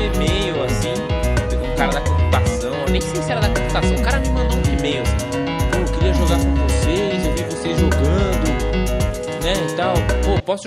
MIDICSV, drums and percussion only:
0, 0, Header, 1, 2, 480
1, 0, Start_track
1, 0, Key_signature, 5, "major"
1, 0, Tempo, 545455
1, 244, Time_signature, 4, 2, 24, 8
1, 9156, End_track
2, 0, Start_track
2, 0, Title_t, "Drums"
2, 124, Note_on_c, 9, 69, 63
2, 212, Note_off_c, 9, 69, 0
2, 239, Note_on_c, 9, 46, 65
2, 243, Note_on_c, 9, 69, 48
2, 244, Note_on_c, 9, 36, 114
2, 327, Note_off_c, 9, 46, 0
2, 331, Note_off_c, 9, 69, 0
2, 332, Note_off_c, 9, 36, 0
2, 365, Note_on_c, 9, 46, 43
2, 369, Note_on_c, 9, 69, 31
2, 453, Note_off_c, 9, 46, 0
2, 457, Note_off_c, 9, 69, 0
2, 604, Note_on_c, 9, 45, 55
2, 608, Note_on_c, 9, 69, 54
2, 692, Note_off_c, 9, 45, 0
2, 696, Note_off_c, 9, 69, 0
2, 718, Note_on_c, 9, 46, 67
2, 722, Note_on_c, 9, 69, 50
2, 806, Note_off_c, 9, 46, 0
2, 810, Note_off_c, 9, 69, 0
2, 840, Note_on_c, 9, 46, 45
2, 844, Note_on_c, 9, 69, 30
2, 928, Note_off_c, 9, 46, 0
2, 932, Note_off_c, 9, 69, 0
2, 966, Note_on_c, 9, 36, 96
2, 1054, Note_off_c, 9, 36, 0
2, 1084, Note_on_c, 9, 46, 31
2, 1088, Note_on_c, 9, 69, 59
2, 1172, Note_off_c, 9, 46, 0
2, 1176, Note_off_c, 9, 69, 0
2, 1205, Note_on_c, 9, 38, 74
2, 1205, Note_on_c, 9, 46, 63
2, 1206, Note_on_c, 9, 36, 107
2, 1208, Note_on_c, 9, 69, 50
2, 1293, Note_off_c, 9, 38, 0
2, 1293, Note_off_c, 9, 46, 0
2, 1294, Note_off_c, 9, 36, 0
2, 1296, Note_off_c, 9, 69, 0
2, 1321, Note_on_c, 9, 46, 45
2, 1325, Note_on_c, 9, 69, 31
2, 1409, Note_off_c, 9, 46, 0
2, 1413, Note_off_c, 9, 69, 0
2, 1560, Note_on_c, 9, 45, 82
2, 1560, Note_on_c, 9, 46, 30
2, 1564, Note_on_c, 9, 69, 60
2, 1648, Note_off_c, 9, 45, 0
2, 1648, Note_off_c, 9, 46, 0
2, 1652, Note_off_c, 9, 69, 0
2, 1687, Note_on_c, 9, 37, 59
2, 1687, Note_on_c, 9, 46, 58
2, 1690, Note_on_c, 9, 69, 49
2, 1775, Note_off_c, 9, 37, 0
2, 1775, Note_off_c, 9, 46, 0
2, 1778, Note_off_c, 9, 69, 0
2, 1811, Note_on_c, 9, 37, 60
2, 1811, Note_on_c, 9, 46, 45
2, 1815, Note_on_c, 9, 69, 31
2, 1899, Note_off_c, 9, 37, 0
2, 1899, Note_off_c, 9, 46, 0
2, 1903, Note_off_c, 9, 69, 0
2, 1927, Note_on_c, 9, 36, 57
2, 2015, Note_off_c, 9, 36, 0
2, 2049, Note_on_c, 9, 37, 77
2, 2049, Note_on_c, 9, 46, 31
2, 2053, Note_on_c, 9, 69, 66
2, 2137, Note_off_c, 9, 37, 0
2, 2137, Note_off_c, 9, 46, 0
2, 2141, Note_off_c, 9, 69, 0
2, 2167, Note_on_c, 9, 36, 116
2, 2168, Note_on_c, 9, 46, 63
2, 2171, Note_on_c, 9, 69, 47
2, 2255, Note_off_c, 9, 36, 0
2, 2256, Note_off_c, 9, 46, 0
2, 2259, Note_off_c, 9, 69, 0
2, 2293, Note_on_c, 9, 46, 46
2, 2296, Note_on_c, 9, 69, 31
2, 2381, Note_off_c, 9, 46, 0
2, 2384, Note_off_c, 9, 69, 0
2, 2529, Note_on_c, 9, 69, 57
2, 2617, Note_off_c, 9, 69, 0
2, 2649, Note_on_c, 9, 46, 70
2, 2652, Note_on_c, 9, 69, 56
2, 2737, Note_off_c, 9, 46, 0
2, 2740, Note_off_c, 9, 69, 0
2, 2772, Note_on_c, 9, 46, 48
2, 2775, Note_on_c, 9, 69, 33
2, 2860, Note_off_c, 9, 46, 0
2, 2863, Note_off_c, 9, 69, 0
2, 3008, Note_on_c, 9, 36, 99
2, 3019, Note_on_c, 9, 69, 65
2, 3096, Note_off_c, 9, 36, 0
2, 3107, Note_off_c, 9, 69, 0
2, 3129, Note_on_c, 9, 38, 73
2, 3129, Note_on_c, 9, 46, 67
2, 3133, Note_on_c, 9, 69, 56
2, 3217, Note_off_c, 9, 38, 0
2, 3217, Note_off_c, 9, 46, 0
2, 3221, Note_off_c, 9, 69, 0
2, 3250, Note_on_c, 9, 46, 46
2, 3254, Note_on_c, 9, 69, 34
2, 3338, Note_off_c, 9, 46, 0
2, 3342, Note_off_c, 9, 69, 0
2, 3369, Note_on_c, 9, 36, 103
2, 3457, Note_off_c, 9, 36, 0
2, 3488, Note_on_c, 9, 45, 74
2, 3492, Note_on_c, 9, 69, 63
2, 3576, Note_off_c, 9, 45, 0
2, 3580, Note_off_c, 9, 69, 0
2, 3611, Note_on_c, 9, 46, 65
2, 3614, Note_on_c, 9, 69, 54
2, 3699, Note_off_c, 9, 46, 0
2, 3702, Note_off_c, 9, 69, 0
2, 3736, Note_on_c, 9, 46, 45
2, 3740, Note_on_c, 9, 69, 34
2, 3824, Note_off_c, 9, 46, 0
2, 3828, Note_off_c, 9, 69, 0
2, 3973, Note_on_c, 9, 46, 31
2, 3976, Note_on_c, 9, 69, 68
2, 4061, Note_off_c, 9, 46, 0
2, 4064, Note_off_c, 9, 69, 0
2, 4087, Note_on_c, 9, 36, 123
2, 4087, Note_on_c, 9, 46, 58
2, 4090, Note_on_c, 9, 69, 53
2, 4175, Note_off_c, 9, 36, 0
2, 4175, Note_off_c, 9, 46, 0
2, 4178, Note_off_c, 9, 69, 0
2, 4212, Note_on_c, 9, 46, 44
2, 4216, Note_on_c, 9, 69, 33
2, 4300, Note_off_c, 9, 46, 0
2, 4304, Note_off_c, 9, 69, 0
2, 4453, Note_on_c, 9, 69, 56
2, 4541, Note_off_c, 9, 69, 0
2, 4568, Note_on_c, 9, 46, 67
2, 4572, Note_on_c, 9, 69, 60
2, 4656, Note_off_c, 9, 46, 0
2, 4660, Note_off_c, 9, 69, 0
2, 4683, Note_on_c, 9, 46, 47
2, 4686, Note_on_c, 9, 69, 33
2, 4771, Note_off_c, 9, 46, 0
2, 4774, Note_off_c, 9, 69, 0
2, 4922, Note_on_c, 9, 69, 69
2, 4927, Note_on_c, 9, 36, 111
2, 5010, Note_off_c, 9, 69, 0
2, 5015, Note_off_c, 9, 36, 0
2, 5039, Note_on_c, 9, 38, 83
2, 5039, Note_on_c, 9, 46, 70
2, 5042, Note_on_c, 9, 69, 59
2, 5127, Note_off_c, 9, 38, 0
2, 5127, Note_off_c, 9, 46, 0
2, 5130, Note_off_c, 9, 69, 0
2, 5162, Note_on_c, 9, 46, 43
2, 5166, Note_on_c, 9, 69, 32
2, 5250, Note_off_c, 9, 46, 0
2, 5254, Note_off_c, 9, 69, 0
2, 5287, Note_on_c, 9, 36, 107
2, 5375, Note_off_c, 9, 36, 0
2, 5407, Note_on_c, 9, 45, 73
2, 5410, Note_on_c, 9, 69, 29
2, 5440, Note_off_c, 9, 69, 0
2, 5440, Note_on_c, 9, 69, 37
2, 5468, Note_off_c, 9, 69, 0
2, 5468, Note_on_c, 9, 69, 37
2, 5495, Note_off_c, 9, 45, 0
2, 5500, Note_off_c, 9, 69, 0
2, 5500, Note_on_c, 9, 69, 40
2, 5519, Note_on_c, 9, 46, 62
2, 5522, Note_off_c, 9, 69, 0
2, 5522, Note_on_c, 9, 69, 54
2, 5555, Note_off_c, 9, 69, 0
2, 5555, Note_on_c, 9, 69, 50
2, 5583, Note_off_c, 9, 69, 0
2, 5583, Note_on_c, 9, 69, 51
2, 5607, Note_off_c, 9, 46, 0
2, 5619, Note_off_c, 9, 69, 0
2, 5619, Note_on_c, 9, 69, 59
2, 5642, Note_on_c, 9, 46, 47
2, 5645, Note_off_c, 9, 69, 0
2, 5645, Note_on_c, 9, 69, 34
2, 5646, Note_on_c, 9, 36, 68
2, 5730, Note_off_c, 9, 46, 0
2, 5733, Note_off_c, 9, 69, 0
2, 5734, Note_off_c, 9, 36, 0
2, 5884, Note_on_c, 9, 46, 34
2, 5888, Note_on_c, 9, 69, 68
2, 5972, Note_off_c, 9, 46, 0
2, 5976, Note_off_c, 9, 69, 0
2, 6002, Note_on_c, 9, 46, 59
2, 6006, Note_on_c, 9, 36, 125
2, 6006, Note_on_c, 9, 69, 56
2, 6090, Note_off_c, 9, 46, 0
2, 6094, Note_off_c, 9, 36, 0
2, 6094, Note_off_c, 9, 69, 0
2, 6124, Note_on_c, 9, 46, 41
2, 6127, Note_on_c, 9, 69, 35
2, 6212, Note_off_c, 9, 46, 0
2, 6215, Note_off_c, 9, 69, 0
2, 6363, Note_on_c, 9, 69, 64
2, 6451, Note_off_c, 9, 69, 0
2, 6486, Note_on_c, 9, 46, 70
2, 6489, Note_on_c, 9, 69, 59
2, 6574, Note_off_c, 9, 46, 0
2, 6577, Note_off_c, 9, 69, 0
2, 6605, Note_on_c, 9, 46, 44
2, 6608, Note_on_c, 9, 69, 35
2, 6693, Note_off_c, 9, 46, 0
2, 6696, Note_off_c, 9, 69, 0
2, 6843, Note_on_c, 9, 36, 105
2, 6847, Note_on_c, 9, 69, 68
2, 6931, Note_off_c, 9, 36, 0
2, 6935, Note_off_c, 9, 69, 0
2, 6965, Note_on_c, 9, 38, 80
2, 6965, Note_on_c, 9, 46, 67
2, 6969, Note_on_c, 9, 69, 54
2, 7053, Note_off_c, 9, 38, 0
2, 7053, Note_off_c, 9, 46, 0
2, 7057, Note_off_c, 9, 69, 0
2, 7078, Note_on_c, 9, 46, 41
2, 7082, Note_on_c, 9, 69, 36
2, 7166, Note_off_c, 9, 46, 0
2, 7170, Note_off_c, 9, 69, 0
2, 7201, Note_on_c, 9, 36, 112
2, 7289, Note_off_c, 9, 36, 0
2, 7324, Note_on_c, 9, 45, 69
2, 7327, Note_on_c, 9, 69, 71
2, 7412, Note_off_c, 9, 45, 0
2, 7415, Note_off_c, 9, 69, 0
2, 7439, Note_on_c, 9, 46, 60
2, 7443, Note_on_c, 9, 69, 56
2, 7527, Note_off_c, 9, 46, 0
2, 7531, Note_off_c, 9, 69, 0
2, 7564, Note_on_c, 9, 46, 41
2, 7568, Note_on_c, 9, 69, 34
2, 7652, Note_off_c, 9, 46, 0
2, 7656, Note_off_c, 9, 69, 0
2, 7800, Note_on_c, 9, 46, 30
2, 7804, Note_on_c, 9, 69, 71
2, 7888, Note_off_c, 9, 46, 0
2, 7892, Note_off_c, 9, 69, 0
2, 7920, Note_on_c, 9, 36, 117
2, 7924, Note_on_c, 9, 46, 59
2, 7928, Note_on_c, 9, 69, 58
2, 8008, Note_off_c, 9, 36, 0
2, 8012, Note_off_c, 9, 46, 0
2, 8016, Note_off_c, 9, 69, 0
2, 8044, Note_on_c, 9, 46, 39
2, 8048, Note_on_c, 9, 69, 35
2, 8125, Note_off_c, 9, 46, 0
2, 8125, Note_on_c, 9, 46, 33
2, 8136, Note_off_c, 9, 69, 0
2, 8202, Note_off_c, 9, 46, 0
2, 8202, Note_on_c, 9, 46, 27
2, 8284, Note_off_c, 9, 46, 0
2, 8284, Note_on_c, 9, 46, 27
2, 8287, Note_on_c, 9, 69, 62
2, 8372, Note_off_c, 9, 46, 0
2, 8375, Note_off_c, 9, 69, 0
2, 8400, Note_on_c, 9, 46, 65
2, 8404, Note_on_c, 9, 69, 62
2, 8488, Note_off_c, 9, 46, 0
2, 8492, Note_off_c, 9, 69, 0
2, 8521, Note_on_c, 9, 46, 42
2, 8525, Note_on_c, 9, 69, 36
2, 8609, Note_off_c, 9, 46, 0
2, 8613, Note_off_c, 9, 69, 0
2, 8759, Note_on_c, 9, 46, 28
2, 8761, Note_on_c, 9, 36, 108
2, 8762, Note_on_c, 9, 69, 68
2, 8847, Note_off_c, 9, 46, 0
2, 8849, Note_off_c, 9, 36, 0
2, 8850, Note_off_c, 9, 69, 0
2, 8881, Note_on_c, 9, 38, 72
2, 8881, Note_on_c, 9, 46, 58
2, 8884, Note_on_c, 9, 69, 53
2, 8969, Note_off_c, 9, 38, 0
2, 8969, Note_off_c, 9, 46, 0
2, 8972, Note_off_c, 9, 69, 0
2, 9000, Note_on_c, 9, 46, 44
2, 9004, Note_on_c, 9, 69, 35
2, 9088, Note_off_c, 9, 46, 0
2, 9092, Note_off_c, 9, 69, 0
2, 9121, Note_on_c, 9, 36, 105
2, 9156, Note_off_c, 9, 36, 0
2, 9156, End_track
0, 0, End_of_file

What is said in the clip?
e-mail, assim, um cara da computação, eu nem sei se era da computação, o cara me mandou um e-mail, assim, pô, queria jogar com vocês, eu vi vocês jogando, né, e tal, pô, posso